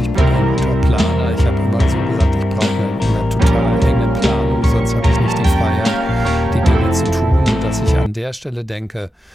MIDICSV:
0, 0, Header, 1, 5, 480
1, 0, Start_track
1, 0, Tempo, 810592
1, 106, Time_signature, 4, 2, 24, 8
1, 4775, End_track
2, 0, Start_track
2, 0, Title_t, "Synth keys"
2, 0, Program_c, 0, 88
2, 0, Control_c, 0, 64, 127
2, 0, Note_on_c, 0, 53, 71
2, 0, Note_on_c, 0, 58, 66
2, 0, Note_on_c, 0, 62, 61
2, 0, Note_on_c, 0, 69, 76
2, 73, Note_off_c, 0, 53, 0
2, 78, Note_off_c, 0, 58, 0
2, 83, Note_off_c, 0, 62, 0
2, 88, Note_off_c, 0, 69, 0
2, 89, Note_on_c, 0, 55, 71
2, 101, Note_on_c, 0, 60, 66
2, 109, Note_on_c, 0, 64, 67
2, 112, Control_c, 0, 64, 0
2, 118, Note_on_c, 0, 70, 82
2, 212, Control_c, 0, 64, 127
2, 1993, Note_off_c, 0, 55, 0
2, 2000, Note_off_c, 0, 60, 0
2, 2004, Note_off_c, 0, 64, 0
2, 2008, Note_off_c, 0, 70, 0
2, 2009, Note_on_c, 0, 55, 73
2, 2019, Note_on_c, 0, 61, 67
2, 2029, Note_on_c, 0, 65, 61
2, 2034, Control_c, 0, 64, 0
2, 2039, Note_on_c, 0, 70, 82
2, 2131, Control_c, 0, 64, 127
2, 2746, Note_on_c, 0, 85, 68
2, 2969, Note_off_c, 0, 85, 0
2, 2982, Note_on_c, 0, 82, 69
2, 3118, Note_off_c, 0, 82, 0
2, 3125, Note_on_c, 0, 81, 68
2, 3216, Note_off_c, 0, 81, 0
2, 3222, Note_on_c, 0, 79, 77
2, 3447, Note_off_c, 0, 79, 0
2, 3462, Note_on_c, 0, 77, 70
2, 3598, Note_off_c, 0, 77, 0
2, 3605, Note_on_c, 0, 77, 66
2, 3696, Note_off_c, 0, 77, 0
2, 3701, Note_on_c, 0, 73, 66
2, 3913, Note_off_c, 0, 55, 0
2, 3918, Note_off_c, 0, 61, 0
2, 3924, Note_off_c, 0, 65, 0
2, 3925, Note_on_c, 0, 53, 69
2, 3926, Note_off_c, 0, 73, 0
2, 3929, Note_off_c, 0, 70, 0
2, 3936, Note_on_c, 0, 60, 63
2, 3945, Note_on_c, 0, 64, 66
2, 3952, Control_c, 0, 64, 0
2, 3956, Note_on_c, 0, 67, 60
2, 3995, Note_on_c, 0, 69, 77
2, 3997, Note_off_c, 0, 67, 0
2, 4048, Control_c, 0, 64, 127
2, 4775, Note_off_c, 0, 53, 0
2, 4775, Note_off_c, 0, 60, 0
2, 4775, Note_off_c, 0, 64, 0
2, 4775, Note_off_c, 0, 69, 0
2, 4775, End_track
3, 0, Start_track
3, 0, Title_t, "Clean electric guitar"
3, 0, Program_c, 1, 27
3, 0, Note_on_c, 1, 57, 55
3, 0, Note_on_c, 1, 62, 57
3, 0, Note_on_c, 1, 65, 66
3, 97, Note_on_c, 1, 48, 83
3, 101, Note_off_c, 1, 65, 0
3, 102, Note_off_c, 1, 57, 0
3, 103, Note_on_c, 1, 52, 84
3, 104, Note_off_c, 1, 62, 0
3, 105, Note_on_c, 1, 55, 94
3, 106, Note_on_c, 1, 60, 97
3, 108, Note_on_c, 1, 64, 96
3, 109, Note_on_c, 1, 70, 101
3, 328, Note_off_c, 1, 70, 0
3, 334, Note_off_c, 1, 64, 0
3, 336, Note_on_c, 1, 70, 61
3, 341, Note_off_c, 1, 48, 0
3, 341, Note_off_c, 1, 60, 0
3, 341, Note_on_c, 1, 64, 56
3, 345, Note_off_c, 1, 52, 0
3, 345, Note_off_c, 1, 55, 0
3, 348, Note_on_c, 1, 60, 50
3, 354, Note_on_c, 1, 55, 48
3, 563, Note_off_c, 1, 55, 0
3, 570, Note_off_c, 1, 60, 0
3, 570, Note_on_c, 1, 55, 68
3, 575, Note_off_c, 1, 64, 0
3, 577, Note_on_c, 1, 60, 70
3, 579, Note_off_c, 1, 70, 0
3, 582, Note_on_c, 1, 64, 66
3, 586, Note_on_c, 1, 70, 75
3, 808, Note_off_c, 1, 70, 0
3, 815, Note_off_c, 1, 64, 0
3, 816, Note_on_c, 1, 70, 65
3, 818, Note_off_c, 1, 55, 0
3, 818, Note_off_c, 1, 60, 0
3, 822, Note_on_c, 1, 64, 59
3, 825, Note_on_c, 1, 60, 57
3, 831, Note_on_c, 1, 55, 53
3, 1055, Note_off_c, 1, 55, 0
3, 1055, Note_on_c, 1, 48, 75
3, 1056, Note_off_c, 1, 60, 0
3, 1057, Note_off_c, 1, 64, 0
3, 1059, Note_on_c, 1, 52, 83
3, 1061, Note_off_c, 1, 70, 0
3, 1062, Note_on_c, 1, 55, 98
3, 1063, Note_on_c, 1, 60, 90
3, 1064, Note_on_c, 1, 64, 91
3, 1067, Note_on_c, 1, 70, 93
3, 1289, Note_off_c, 1, 70, 0
3, 1296, Note_on_c, 1, 70, 63
3, 1297, Note_off_c, 1, 64, 0
3, 1301, Note_off_c, 1, 48, 0
3, 1303, Note_off_c, 1, 52, 0
3, 1303, Note_off_c, 1, 60, 0
3, 1304, Note_off_c, 1, 55, 0
3, 1304, Note_on_c, 1, 64, 55
3, 1310, Note_on_c, 1, 60, 51
3, 1317, Note_on_c, 1, 55, 53
3, 1534, Note_off_c, 1, 55, 0
3, 1538, Note_off_c, 1, 60, 0
3, 1541, Note_off_c, 1, 70, 0
3, 1541, Note_on_c, 1, 55, 62
3, 1545, Note_off_c, 1, 64, 0
3, 1546, Note_on_c, 1, 60, 70
3, 1551, Note_on_c, 1, 64, 73
3, 1557, Note_on_c, 1, 70, 74
3, 1768, Note_off_c, 1, 70, 0
3, 1774, Note_off_c, 1, 64, 0
3, 1775, Note_on_c, 1, 70, 61
3, 1778, Note_off_c, 1, 60, 0
3, 1782, Note_on_c, 1, 64, 56
3, 1784, Note_off_c, 1, 55, 0
3, 1786, Note_on_c, 1, 60, 54
3, 1791, Note_on_c, 1, 55, 52
3, 2011, Note_on_c, 1, 46, 78
3, 2014, Note_on_c, 1, 53, 93
3, 2016, Note_off_c, 1, 55, 0
3, 2017, Note_off_c, 1, 60, 0
3, 2018, Note_off_c, 1, 70, 0
3, 2019, Note_on_c, 1, 58, 86
3, 2019, Note_on_c, 1, 61, 82
3, 2021, Note_off_c, 1, 64, 0
3, 2023, Note_on_c, 1, 67, 84
3, 2025, Note_on_c, 1, 70, 90
3, 2245, Note_off_c, 1, 70, 0
3, 2252, Note_off_c, 1, 67, 0
3, 2252, Note_on_c, 1, 70, 58
3, 2257, Note_off_c, 1, 61, 0
3, 2258, Note_off_c, 1, 46, 0
3, 2259, Note_on_c, 1, 67, 57
3, 2260, Note_off_c, 1, 53, 0
3, 2261, Note_off_c, 1, 58, 0
3, 2264, Note_on_c, 1, 61, 52
3, 2268, Note_on_c, 1, 58, 45
3, 2487, Note_off_c, 1, 58, 0
3, 2493, Note_off_c, 1, 61, 0
3, 2494, Note_on_c, 1, 58, 64
3, 2498, Note_off_c, 1, 67, 0
3, 2499, Note_off_c, 1, 70, 0
3, 2500, Note_on_c, 1, 61, 66
3, 2505, Note_on_c, 1, 67, 72
3, 2509, Note_on_c, 1, 70, 69
3, 2731, Note_off_c, 1, 70, 0
3, 2736, Note_off_c, 1, 67, 0
3, 2738, Note_on_c, 1, 70, 64
3, 2740, Note_off_c, 1, 58, 0
3, 2743, Note_off_c, 1, 61, 0
3, 2743, Note_on_c, 1, 67, 52
3, 2749, Note_on_c, 1, 61, 57
3, 2754, Note_on_c, 1, 58, 48
3, 2973, Note_off_c, 1, 58, 0
3, 2974, Note_on_c, 1, 46, 86
3, 2976, Note_off_c, 1, 61, 0
3, 2977, Note_off_c, 1, 67, 0
3, 2977, Note_on_c, 1, 53, 88
3, 2979, Note_off_c, 1, 70, 0
3, 2980, Note_on_c, 1, 58, 81
3, 2983, Note_on_c, 1, 61, 88
3, 2984, Note_on_c, 1, 67, 97
3, 2986, Note_on_c, 1, 70, 92
3, 3213, Note_off_c, 1, 70, 0
3, 3218, Note_off_c, 1, 67, 0
3, 3220, Note_off_c, 1, 46, 0
3, 3220, Note_on_c, 1, 70, 57
3, 3221, Note_off_c, 1, 53, 0
3, 3223, Note_off_c, 1, 58, 0
3, 3224, Note_off_c, 1, 61, 0
3, 3225, Note_on_c, 1, 67, 61
3, 3232, Note_on_c, 1, 61, 52
3, 3235, Note_on_c, 1, 58, 53
3, 3447, Note_off_c, 1, 58, 0
3, 3455, Note_on_c, 1, 58, 69
3, 3457, Note_off_c, 1, 61, 0
3, 3460, Note_off_c, 1, 67, 0
3, 3463, Note_off_c, 1, 70, 0
3, 3464, Note_on_c, 1, 61, 72
3, 3467, Note_on_c, 1, 67, 71
3, 3473, Note_on_c, 1, 70, 70
3, 3694, Note_off_c, 1, 70, 0
3, 3700, Note_off_c, 1, 58, 0
3, 3702, Note_off_c, 1, 67, 0
3, 3702, Note_on_c, 1, 70, 56
3, 3705, Note_off_c, 1, 61, 0
3, 3709, Note_on_c, 1, 67, 62
3, 3713, Note_on_c, 1, 61, 55
3, 3719, Note_on_c, 1, 58, 53
3, 3941, Note_on_c, 1, 53, 85
3, 3944, Note_off_c, 1, 58, 0
3, 3944, Note_off_c, 1, 70, 0
3, 3946, Note_off_c, 1, 61, 0
3, 3947, Note_off_c, 1, 67, 0
3, 3947, Note_on_c, 1, 57, 87
3, 3949, Note_on_c, 1, 60, 80
3, 3950, Note_on_c, 1, 64, 89
3, 3952, Note_on_c, 1, 69, 98
3, 4170, Note_off_c, 1, 69, 0
3, 4177, Note_on_c, 1, 69, 53
3, 4180, Note_off_c, 1, 64, 0
3, 4183, Note_off_c, 1, 53, 0
3, 4186, Note_off_c, 1, 57, 0
3, 4187, Note_off_c, 1, 60, 0
3, 4187, Note_on_c, 1, 64, 49
3, 4193, Note_on_c, 1, 60, 45
3, 4415, Note_off_c, 1, 60, 0
3, 4417, Note_on_c, 1, 57, 67
3, 4420, Note_off_c, 1, 64, 0
3, 4421, Note_off_c, 1, 69, 0
3, 4422, Note_on_c, 1, 60, 70
3, 4428, Note_on_c, 1, 64, 70
3, 4432, Note_on_c, 1, 69, 69
3, 4650, Note_off_c, 1, 69, 0
3, 4657, Note_on_c, 1, 69, 62
3, 4658, Note_off_c, 1, 64, 0
3, 4661, Note_off_c, 1, 57, 0
3, 4663, Note_off_c, 1, 60, 0
3, 4665, Note_on_c, 1, 64, 55
3, 4674, Note_on_c, 1, 60, 51
3, 4775, Note_off_c, 1, 60, 0
3, 4775, Note_off_c, 1, 64, 0
3, 4775, Note_off_c, 1, 69, 0
3, 4775, End_track
4, 0, Start_track
4, 0, Title_t, "Fingered electric bass"
4, 0, Program_c, 2, 33
4, 108, Note_on_c, 2, 36, 107
4, 299, Note_off_c, 2, 36, 0
4, 347, Note_on_c, 2, 36, 101
4, 539, Note_off_c, 2, 36, 0
4, 585, Note_on_c, 2, 40, 96
4, 777, Note_off_c, 2, 40, 0
4, 824, Note_on_c, 2, 43, 79
4, 1209, Note_off_c, 2, 43, 0
4, 1306, Note_on_c, 2, 43, 85
4, 1690, Note_off_c, 2, 43, 0
4, 1787, Note_on_c, 2, 33, 94
4, 1979, Note_off_c, 2, 33, 0
4, 2028, Note_on_c, 2, 34, 108
4, 2219, Note_off_c, 2, 34, 0
4, 2262, Note_on_c, 2, 34, 97
4, 2455, Note_off_c, 2, 34, 0
4, 2504, Note_on_c, 2, 37, 96
4, 2697, Note_off_c, 2, 37, 0
4, 2747, Note_on_c, 2, 34, 86
4, 2938, Note_off_c, 2, 34, 0
4, 2990, Note_on_c, 2, 46, 100
4, 3180, Note_off_c, 2, 46, 0
4, 3228, Note_on_c, 2, 41, 91
4, 3419, Note_off_c, 2, 41, 0
4, 3605, Note_on_c, 2, 34, 89
4, 3684, Note_off_c, 2, 34, 0
4, 3703, Note_on_c, 2, 27, 90
4, 3819, Note_off_c, 2, 27, 0
4, 3850, Note_on_c, 2, 28, 91
4, 3927, Note_off_c, 2, 28, 0
4, 3946, Note_on_c, 2, 29, 106
4, 4138, Note_off_c, 2, 29, 0
4, 4189, Note_on_c, 2, 29, 92
4, 4426, Note_off_c, 2, 29, 0
4, 4426, Note_on_c, 2, 33, 100
4, 4617, Note_off_c, 2, 33, 0
4, 4664, Note_on_c, 2, 36, 96
4, 4775, Note_off_c, 2, 36, 0
4, 4775, End_track
5, 0, Start_track
5, 0, Title_t, "Drums"
5, 106, Note_on_c, 9, 36, 123
5, 106, Note_on_c, 9, 42, 104
5, 165, Note_off_c, 9, 36, 0
5, 165, Note_off_c, 9, 42, 0
5, 342, Note_on_c, 9, 42, 70
5, 401, Note_off_c, 9, 42, 0
5, 491, Note_on_c, 9, 36, 98
5, 550, Note_off_c, 9, 36, 0
5, 581, Note_on_c, 9, 42, 84
5, 584, Note_on_c, 9, 54, 69
5, 591, Note_on_c, 9, 38, 114
5, 640, Note_off_c, 9, 42, 0
5, 643, Note_off_c, 9, 54, 0
5, 650, Note_off_c, 9, 38, 0
5, 824, Note_on_c, 9, 36, 89
5, 828, Note_on_c, 9, 42, 74
5, 883, Note_off_c, 9, 36, 0
5, 887, Note_off_c, 9, 42, 0
5, 1067, Note_on_c, 9, 36, 88
5, 1067, Note_on_c, 9, 42, 78
5, 1126, Note_off_c, 9, 42, 0
5, 1127, Note_off_c, 9, 36, 0
5, 1305, Note_on_c, 9, 42, 59
5, 1306, Note_on_c, 9, 36, 87
5, 1312, Note_on_c, 9, 38, 32
5, 1365, Note_off_c, 9, 36, 0
5, 1365, Note_off_c, 9, 42, 0
5, 1371, Note_off_c, 9, 38, 0
5, 1544, Note_on_c, 9, 42, 84
5, 1550, Note_on_c, 9, 38, 92
5, 1553, Note_on_c, 9, 54, 82
5, 1603, Note_off_c, 9, 42, 0
5, 1609, Note_off_c, 9, 38, 0
5, 1612, Note_off_c, 9, 54, 0
5, 1787, Note_on_c, 9, 46, 55
5, 1846, Note_off_c, 9, 46, 0
5, 2024, Note_on_c, 9, 42, 107
5, 2026, Note_on_c, 9, 36, 126
5, 2084, Note_off_c, 9, 42, 0
5, 2085, Note_off_c, 9, 36, 0
5, 2260, Note_on_c, 9, 42, 71
5, 2262, Note_on_c, 9, 36, 81
5, 2319, Note_off_c, 9, 42, 0
5, 2321, Note_off_c, 9, 36, 0
5, 2501, Note_on_c, 9, 42, 82
5, 2506, Note_on_c, 9, 54, 68
5, 2510, Note_on_c, 9, 38, 111
5, 2560, Note_off_c, 9, 42, 0
5, 2566, Note_off_c, 9, 54, 0
5, 2569, Note_off_c, 9, 38, 0
5, 2744, Note_on_c, 9, 36, 86
5, 2747, Note_on_c, 9, 42, 77
5, 2803, Note_off_c, 9, 36, 0
5, 2806, Note_off_c, 9, 42, 0
5, 2987, Note_on_c, 9, 42, 80
5, 2988, Note_on_c, 9, 36, 86
5, 3046, Note_off_c, 9, 42, 0
5, 3047, Note_off_c, 9, 36, 0
5, 3224, Note_on_c, 9, 42, 60
5, 3226, Note_on_c, 9, 36, 94
5, 3231, Note_on_c, 9, 38, 34
5, 3283, Note_off_c, 9, 42, 0
5, 3285, Note_off_c, 9, 36, 0
5, 3290, Note_off_c, 9, 38, 0
5, 3465, Note_on_c, 9, 42, 83
5, 3470, Note_on_c, 9, 54, 79
5, 3472, Note_on_c, 9, 38, 93
5, 3525, Note_off_c, 9, 42, 0
5, 3529, Note_off_c, 9, 54, 0
5, 3531, Note_off_c, 9, 38, 0
5, 3710, Note_on_c, 9, 46, 55
5, 3769, Note_off_c, 9, 46, 0
5, 3945, Note_on_c, 9, 42, 108
5, 3946, Note_on_c, 9, 36, 123
5, 4004, Note_off_c, 9, 42, 0
5, 4005, Note_off_c, 9, 36, 0
5, 4178, Note_on_c, 9, 42, 72
5, 4237, Note_off_c, 9, 42, 0
5, 4330, Note_on_c, 9, 36, 92
5, 4389, Note_off_c, 9, 36, 0
5, 4418, Note_on_c, 9, 42, 88
5, 4426, Note_on_c, 9, 54, 69
5, 4428, Note_on_c, 9, 38, 110
5, 4478, Note_off_c, 9, 42, 0
5, 4485, Note_off_c, 9, 54, 0
5, 4487, Note_off_c, 9, 38, 0
5, 4663, Note_on_c, 9, 36, 89
5, 4666, Note_on_c, 9, 42, 75
5, 4722, Note_off_c, 9, 36, 0
5, 4725, Note_off_c, 9, 42, 0
5, 4775, End_track
0, 0, End_of_file